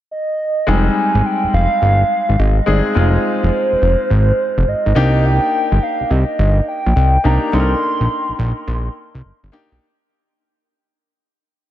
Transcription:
0.11 soft synth lead D#5
0.67 analog synth bass F1, grand piano G3 G#3 C4 D#4, soft synth lead G#5
1.15 analog synth bass G#1
1.26 soft synth lead G5
1.43 analog synth bass F1
1.53 analog synth bass F1, soft synth lead F5
1.82 analog synth bass G1
2.29 analog synth bass G#1
2.39 analog synth bass G#1, soft synth lead D#5
2.66 analog synth bass G1, grand piano G#3 C4 D#4 G#4, soft synth lead D5
2.95 analog synth bass F1, grand piano G#3 C4 D#4 F4, soft synth lead C5
3.43 analog synth bass F1
3.72 analog synth bass F1
3.82 analog synth bass F1
4.10 analog synth bass G#1
4.57 analog synth bass F1
4.67 analog synth bass G#1, soft synth lead D#5
4.86 analog synth bass G#1
4.95 analog synth bass C2, grand piano A#3 D4 D#4 G4
5.26 soft synth lead G5
5.72 analog synth bass G1
5.83 soft synth lead F5
6.00 analog synth bass C2
6.10 analog synth bass C2, soft synth lead D#5
6.39 analog synth bass G1
6.68 soft synth lead G5
6.86 analog synth bass A#1
6.96 analog synth bass C2
7.24 analog synth bass C2, grand piano A#3 D4 D#4 G4, soft synth lead A#5
7.52 analog synth bass C2, grand piano A#3 D4 D#4 A4, soft synth lead C6
7.60 grand piano A#4
8.00 analog synth bass A#1
8.29 analog synth bass A#1
8.39 analog synth bass A#1
8.68 analog synth bass A#1
9.15 analog synth bass C2
9.25 analog synth bass G1
9.43 analog synth bass G1
9.52 grand piano A#3 D4 D#4 G4
9.72 analog synth bass B1

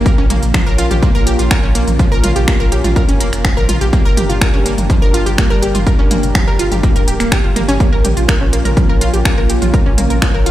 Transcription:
0.06 analog synth pad A#3 C#4 F4, synth arpeggio sound A#4, kick, closed hi-hat
0.18 analog synth bass A#1, synth arpeggio sound C#4
0.30 analog synth bass A#1, synth arpeggio sound A#3, closed hi-hat, mid tom
0.42 analog synth bass A#1, closed hi-hat
0.54 synth arpeggio sound F3, finger snap, kick, closed hi-hat
0.67 analog synth bass A#1, synth arpeggio sound A#4
0.78 analog synth bass A#1, synth arpeggio sound F4, closed hi-hat
0.91 analog synth bass A#1, synth arpeggio sound G4, closed hi-hat, mid tom
1.03 synth arpeggio sound A#3, kick, closed hi-hat
1.15 analog synth bass A#1, synth arpeggio sound A#4
1.27 analog synth bass A#1, synth arpeggio sound G4, closed hi-hat
1.39 analog synth bass A#1, synth arpeggio sound F4, closed hi-hat
1.51 synth arpeggio sound A#4, finger snap, kick, closed hi-hat
1.63 analog synth bass A#1, synth arpeggio sound C#4
1.75 analog synth bass A#1, synth arpeggio sound A#3, closed hi-hat
1.88 analog synth bass A#1, closed hi-hat, mid tom
1.99 synth arpeggio sound F3, kick, closed hi-hat
2.12 analog synth bass A#1, synth arpeggio sound A#4
2.24 analog synth bass A#1, synth arpeggio sound F4, closed hi-hat, mid tom
2.36 analog synth bass A#1, synth arpeggio sound G4, closed hi-hat
2.48 synth arpeggio sound A#3, finger snap, kick, closed hi-hat
2.60 analog synth bass A#1, synth arpeggio sound A#4
2.72 analog synth bass A#1, synth arpeggio sound G4, closed hi-hat
2.84 analog synth bass A#1, synth arpeggio sound F4, closed hi-hat, mid tom
2.96 synth arpeggio sound A#4, kick, closed hi-hat
3.09 analog synth bass F1, synth arpeggio sound C#4, closed hi-hat
3.20 analog synth bass F1, synth arpeggio sound A#3, closed hi-hat
3.33 analog synth bass F1, finger snap, closed hi-hat
3.45 synth arpeggio sound F3, finger snap, kick, closed hi-hat
3.57 analog synth bass A#1, synth arpeggio sound A#4
3.69 analog synth bass A#1, synth arpeggio sound F4, closed hi-hat, mid tom
3.81 analog synth bass A#1, synth arpeggio sound G4, closed hi-hat
3.93 analog synth pad G3 D4 G4 A#4, synth arpeggio sound A#3, kick, closed hi-hat
4.05 analog synth bass G1, synth arpeggio sound A#4
4.17 analog synth bass G1, synth arpeggio sound G4, closed hi-hat, mid tom
4.29 analog synth bass G1, synth arpeggio sound F4, closed hi-hat
4.41 synth arpeggio sound A#4, finger snap, kick, closed hi-hat
4.54 analog synth bass G1, synth arpeggio sound C#4
4.66 analog synth bass G1, synth arpeggio sound A#3, closed hi-hat
4.78 analog synth bass G1, closed hi-hat, mid tom
4.90 synth arpeggio sound F3, kick, closed hi-hat
5.02 analog synth bass G1, synth arpeggio sound A#4
5.14 analog synth bass G1, synth arpeggio sound F4, closed hi-hat
5.26 analog synth bass G1, synth arpeggio sound G4, closed hi-hat
5.38 synth arpeggio sound A#3, finger snap, kick, closed hi-hat
5.50 analog synth bass G1, synth arpeggio sound A#4
5.62 analog synth bass G1, synth arpeggio sound G4, closed hi-hat
5.75 analog synth bass G1, synth arpeggio sound F4, closed hi-hat, mid tom
5.87 synth arpeggio sound A#4, kick, closed hi-hat
5.99 analog synth bass G1, synth arpeggio sound C#4
6.11 analog synth bass G1, synth arpeggio sound A#3, closed hi-hat, mid tom
6.23 analog synth bass G1, closed hi-hat
6.35 synth arpeggio sound F3, finger snap, kick, closed hi-hat
6.48 analog synth bass G1, synth arpeggio sound A#4
6.59 analog synth bass G1, synth arpeggio sound F4, closed hi-hat
6.72 analog synth bass G1, synth arpeggio sound G4, closed hi-hat, mid tom
6.83 synth arpeggio sound A#3, kick, closed hi-hat
6.96 analog synth bass D1, synth arpeggio sound A#4, closed hi-hat
7.08 analog synth bass D1, synth arpeggio sound G4, closed hi-hat
7.20 analog synth bass D1, synth arpeggio sound A#3, finger snap, closed hi-hat
7.32 synth arpeggio sound G4, finger snap, kick, closed hi-hat
7.44 analog synth bass G1, synth arpeggio sound F4
7.56 analog synth bass G1, synth arpeggio sound A#3, closed hi-hat, mid tom
7.68 analog synth bass G1, synth arpeggio sound C#4, closed hi-hat
7.80 analog synth pad A#3 C#4 F4, synth arpeggio sound A#3, kick, closed hi-hat
7.93 analog synth bass A#1, synth arpeggio sound A#4
8.04 analog synth bass A#1, synth arpeggio sound G4, closed hi-hat, mid tom
8.17 analog synth bass A#1, synth arpeggio sound F4, closed hi-hat
8.29 synth arpeggio sound A#4, finger snap, kick, closed hi-hat
8.41 analog synth bass A#1, synth arpeggio sound C#4
8.53 analog synth bass A#1, synth arpeggio sound A#3, closed hi-hat
8.65 analog synth bass A#1, synth arpeggio sound A#4, closed hi-hat, mid tom
8.77 synth arpeggio sound F3, kick, closed hi-hat
8.89 analog synth bass A#1, synth arpeggio sound A#4
9.01 analog synth bass A#1, synth arpeggio sound F4, closed hi-hat
9.13 analog synth bass A#1, synth arpeggio sound G4, closed hi-hat
9.25 synth arpeggio sound A#3, finger snap, kick, closed hi-hat
9.38 analog synth bass A#1, synth arpeggio sound A#4
9.50 analog synth bass A#1, synth arpeggio sound G4, closed hi-hat
9.62 analog synth bass A#1, synth arpeggio sound F4, closed hi-hat, mid tom
9.74 synth arpeggio sound A#4, kick, closed hi-hat
9.86 analog synth bass A#1, synth arpeggio sound C#4
9.98 analog synth bass A#1, synth arpeggio sound A#3, closed hi-hat, mid tom
10.10 analog synth bass A#1, synth arpeggio sound A#4, closed hi-hat
10.22 synth arpeggio sound F3, finger snap, kick, closed hi-hat
10.34 analog synth bass A#1, synth arpeggio sound A#4
10.46 analog synth bass A#1, synth arpeggio sound F4, closed hi-hat

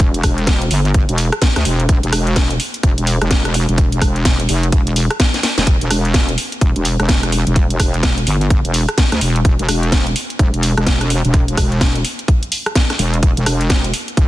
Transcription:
Already playing: wobble bass E1
0.00 kick, closed hi-hat
0.14 closed hi-hat
0.23 wobble bass E1, kick, cross-stick, open hi-hat
0.38 closed hi-hat
0.47 kick, snare, closed hi-hat
0.62 closed hi-hat
0.71 wobble bass G1, open hi-hat
0.85 closed hi-hat
0.94 kick, closed hi-hat
1.09 wobble bass E1, closed hi-hat
1.18 open hi-hat
1.32 cross-stick, closed hi-hat
1.42 kick, snare, closed hi-hat
1.56 wobble bass D2, cross-stick, snare, closed hi-hat
1.65 wobble bass E1, open hi-hat
1.80 closed hi-hat
1.89 kick, closed hi-hat
2.03 wobble bass E1, closed hi-hat
2.12 wobble bass E1, cross-stick, open hi-hat
2.27 closed hi-hat
2.36 kick, snare, closed hi-hat
2.51 closed hi-hat
2.60 open hi-hat
2.74 closed hi-hat
2.83 wobble bass E1, kick, closed hi-hat
2.98 wobble bass E1, closed hi-hat
3.07 open hi-hat
3.21 wobble bass E1, cross-stick, closed hi-hat
3.31 kick, snare, closed hi-hat
3.45 cross-stick, closed hi-hat
3.54 open hi-hat
3.69 wobble bass E1, closed hi-hat
3.78 kick, closed hi-hat
3.92 closed hi-hat
4.02 wobble bass E1, kick, cross-stick, open hi-hat
4.16 closed hi-hat
4.25 kick, snare, closed hi-hat
4.40 closed hi-hat
4.49 wobble bass F1, open hi-hat
4.63 closed hi-hat
4.72 kick, closed hi-hat
4.87 closed hi-hat
4.96 open hi-hat
5.11 cross-stick, closed hi-hat
5.20 kick, snare, closed hi-hat
5.34 snare, closed hi-hat
5.43 snare, open hi-hat
5.58 wobble bass E1, snare, closed hi-hat
5.67 wobble bass E1, kick, closed hi-hat
5.81 wobble bass E1, closed hi-hat
5.91 wobble bass E1, cross-stick, open hi-hat
6.05 closed hi-hat
6.14 kick, snare, closed hi-hat
6.29 closed hi-hat
6.38 open hi-hat
6.52 closed hi-hat
6.61 wobble bass E1, kick, closed hi-hat
6.76 wobble bass E1, closed hi-hat
6.85 open hi-hat
7.00 wobble bass E1, cross-stick, closed hi-hat
7.09 kick, snare, closed hi-hat
7.23 cross-stick, closed hi-hat
7.32 open hi-hat
7.47 wobble bass E1, closed hi-hat
7.56 kick, closed hi-hat
7.70 closed hi-hat
7.79 wobble bass E1, kick, cross-stick, open hi-hat
7.94 closed hi-hat
8.03 kick, snare, closed hi-hat
8.18 closed hi-hat
8.27 wobble bass G1, open hi-hat
8.41 closed hi-hat
8.50 kick, closed hi-hat
8.65 wobble bass E1, closed hi-hat
8.74 open hi-hat
8.89 cross-stick, closed hi-hat
8.98 kick, snare, closed hi-hat
9.12 wobble bass D2, cross-stick, snare, closed hi-hat
9.21 wobble bass E1, open hi-hat
9.36 closed hi-hat
9.45 wobble bass E1, kick, closed hi-hat
9.59 wobble bass E1, closed hi-hat
9.68 wobble bass E1, cross-stick, open hi-hat
9.83 closed hi-hat
9.92 kick, snare, closed hi-hat
10.07 closed hi-hat
10.16 open hi-hat
10.30 closed hi-hat
10.39 wobble bass E1, kick, closed hi-hat
10.54 wobble bass E1, closed hi-hat
10.63 open hi-hat
10.77 wobble bass E1, cross-stick, closed hi-hat
10.87 kick, snare, closed hi-hat
11.01 cross-stick, closed hi-hat
11.10 open hi-hat
11.25 wobble bass E1, closed hi-hat
11.34 kick, closed hi-hat
11.48 closed hi-hat
11.57 wobble bass E1, kick, cross-stick, open hi-hat
11.72 closed hi-hat
11.81 kick, snare, closed hi-hat
11.95 closed hi-hat
12.05 open hi-hat
12.19 closed hi-hat
12.28 kick, closed hi-hat
12.43 closed hi-hat
12.52 open hi-hat
12.66 cross-stick, closed hi-hat
12.75 kick, snare, closed hi-hat
12.90 cross-stick, snare, closed hi-hat
12.99 wobble bass E1, open hi-hat
13.14 closed hi-hat
13.23 wobble bass E1, kick, closed hi-hat
13.37 wobble bass E1, closed hi-hat
13.46 wobble bass E1, cross-stick, open hi-hat
13.61 closed hi-hat
13.70 kick, snare, closed hi-hat
13.84 closed hi-hat
13.94 open hi-hat
14.08 closed hi-hat
14.17 wobble bass E1, kick, closed hi-hat

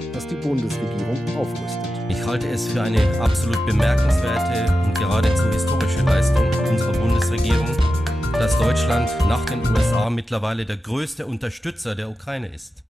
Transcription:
Already playing: ambient pad D#2 D#3 G4 A#4, steel-string acoustic guitar D#3 A#3 D#4 G4
0.01 closed hi-hat, shaker
0.13 steel-string acoustic guitar A#3, shaker
0.30 shaker
0.42 steel-string acoustic guitar A#3, shaker
0.57 closed hi-hat, shaker
0.70 ambient pad A#2 F3 D4, steel-string acoustic guitar A#2 F4, closed hi-hat, shaker
0.87 shaker
0.99 steel-string acoustic guitar D4, shaker
1.15 closed hi-hat, shaker
1.27 steel-string acoustic guitar F3, closed hi-hat, shaker
1.44 shaker
1.55 steel-string acoustic guitar F4, closed hi-hat, shaker
1.71 closed hi-hat, shaker
1.84 steel-string acoustic guitar A#2, closed hi-hat, shaker
2.00 shaker
2.12 steel-string acoustic guitar D4, shaker
2.27 closed hi-hat, shaker
2.40 steel-string acoustic guitar F3, shaker
2.56 shaker
2.68 steel-string acoustic guitar A#3, closed hi-hat, shaker
2.85 closed hi-hat, shaker
2.96 steel-string acoustic guitar F2, ambient pad F3 F4 A4 C5, felt piano C5, kick, shaker
3.13 toy piano F5, closed hi-hat, shaker
3.26 upright bass F2, steel-string acoustic guitar A3, toy piano F6, kick, shaker
3.41 closed hi-hat, shaker
3.53 steel-string acoustic guitar F3, toy piano C6, finger snap, shaker
3.69 upright bass C2, closed hi-hat, shaker
3.79 steel-string acoustic guitar C4, felt piano D5, toy piano F5, shaker
3.97 toy piano F6, kick, closed hi-hat, shaker
4.09 steel-string acoustic guitar F2, upright bass F2, felt piano D#5, shaker
4.18 closed hi-hat
4.26 toy piano C6, shaker
4.36 steel-string acoustic guitar F4, felt piano F5, shaker
4.55 toy piano F5, closed hi-hat, shaker
4.67 upright bass F2, steel-string acoustic guitar F3, toy piano F6, shaker
4.84 shaker
4.95 toy piano C6, finger snap, shaker
5.11 upright bass F2, closed hi-hat, shaker
5.23 steel-string acoustic guitar F2, felt piano C5, ambient pad D5, toy piano F5, kick, shaker
5.39 toy piano F6, closed hi-hat, shaker
5.52 upright bass F2, steel-string acoustic guitar A3, shaker
5.67 toy piano C6, closed hi-hat, shaker
5.80 steel-string acoustic guitar F3, finger snap, shaker
5.96 upright bass C2, toy piano F5, closed hi-hat, shaker
6.07 steel-string acoustic guitar C4, felt piano D5, toy piano F6, kick, shaker
6.25 closed hi-hat, shaker
6.36 steel-string acoustic guitar F2, upright bass F2, felt piano C5, toy piano C6, shaker
6.52 closed hi-hat, mid tom, shaker
6.59 felt piano D5
6.64 steel-string acoustic guitar F4, felt piano C5, toy piano F5, shaker
6.81 toy piano F6, closed hi-hat, shaker
6.94 upright bass F2, steel-string acoustic guitar F3, shaker
7.09 toy piano C6, kick, shaker
7.22 finger snap, shaker
7.37 upright bass D#2, toy piano F5, closed hi-hat, shaker
7.44 closed hi-hat, shaker
7.49 ambient pad D#3 D#4 G4 A#4, steel-string acoustic guitar D#3, felt piano A#4, toy piano F6, kick, shaker
7.58 closed hi-hat, shaker
7.66 closed hi-hat, shaker
7.73 shaker
7.78 upright bass D#2, steel-string acoustic guitar A#3, toy piano C6, kick
7.94 closed hi-hat, shaker
8.07 steel-string acoustic guitar A#3, toy piano F5, finger snap, shaker
8.23 upright bass A#1, toy piano F6, closed hi-hat, shaker
8.34 steel-string acoustic guitar D#4, felt piano D5, shaker
8.42 shaker
8.50 toy piano C6, kick, closed hi-hat, shaker
8.56 shaker
8.62 upright bass D#2, steel-string acoustic guitar D#3, felt piano D#5, shaker
8.79 toy piano F5, closed hi-hat, shaker
8.90 steel-string acoustic guitar G4, felt piano F5, toy piano F6, shaker
9.07 closed hi-hat, shaker
9.19 upright bass D#2, steel-string acoustic guitar A#3, toy piano C6, shaker
9.36 shaker
9.47 toy piano F5, finger snap, shaker
9.63 upright bass A#1, toy piano F6, closed hi-hat, shaker
9.75 steel-string acoustic guitar A#2, ambient pad D4 F4 A#4, felt piano C5, kick, shaker
9.92 toy piano C6, closed hi-hat

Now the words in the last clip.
dass die Bundesregierung aufrüstet. Ich halte es für eine absolut bemerkenswerte und geradezu historische Leistung unserer Bundesregierung, dass Deutschland nach den USA mittlerweile der größte Unterstützer der Ukraine ist.